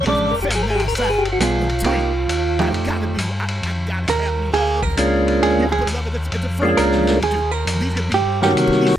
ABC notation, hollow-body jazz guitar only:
X:1
M:4/4
L:1/8
Q:"Swing" 1/4=134
K:Eb
V:1 name="Hollow-body jazz guitar"
[A,^CD] z4 z [G,=B,FA] z | [B,EG] z2 [F,=A,EG]3 z2 | z2 B2 A B3 | A A z4 B2 |
A B3 G G z2 |]